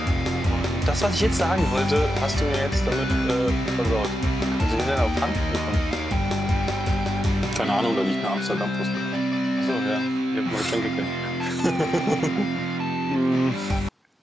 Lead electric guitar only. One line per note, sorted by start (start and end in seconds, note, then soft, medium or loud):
0.00 0.42 F5 loud
1.58 1.77 A5 loud
1.77 2.14 G5 loud
2.16 2.33 E5 loud
2.37 2.52 D5 medium
2.53 2.58 D5 medium
2.73 2.91 D5 medium
2.92 3.26 B4 medium
4.60 4.78 A5 loud
4.78 5.17 G5 loud
5.17 5.91 D#5 medium
5.91 6.11 F5 medium
6.12 7.20 G5 loud
7.64 7.82 E5 loud
7.84 8.41 E5 loud
8.37 8.57 B4 medium
8.58 8.94 C5 medium
8.95 9.14 C5 medium
9.13 9.32 D5 loud
9.33 9.72 D5 medium
9.69 10.05 C5 medium
10.65 10.84 F5 medium
10.86 11.44 F5 medium
11.40 11.46 A5 loud
11.60 11.98 G5 loud
11.99 12.20 G5 medium
12.20 12.35 F5 medium
12.36 12.76 F5 medium
12.80 13.13 A5 medium
13.71 13.76 G5 loud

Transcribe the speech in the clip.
Und das, was ich jetzt sagen wollte, hast du mir jetzt damit äh, versaut. Wie kommst du denn auf Hanf gekommen? Keine Ahnung, da liegt eine Amsterdam-Postkarte. Achso, ja, ich habe mal ein Geschenk gekriegt. Mm,